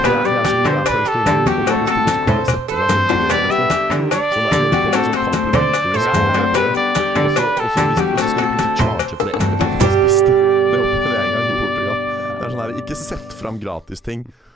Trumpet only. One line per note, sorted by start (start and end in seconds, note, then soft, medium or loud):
0.06 0.27 B4 loud
0.26 0.68 D5 loud
0.67 0.86 C5 loud
0.88 1.09 B4 loud
1.07 1.49 A4 loud
1.47 1.71 G4 medium
1.70 1.89 A4 loud
1.90 2.46 A4 loud
2.70 3.33 C5 loud
3.31 3.52 D5 loud
3.51 3.91 E5 loud
4.14 4.96 D5 loud
4.95 5.14 A4 loud
5.16 5.33 C5 medium
5.35 5.57 C5 medium
5.55 5.97 D5 loud
5.96 6.56 C5 loud
6.56 6.75 B4 loud
6.77 7.40 D5 medium
7.39 7.61 B4 loud
7.60 8.01 A4 loud
8.00 8.19 G4 medium
8.21 8.39 A4 medium
8.41 8.97 A4 medium
9.82 13.51 D5 loud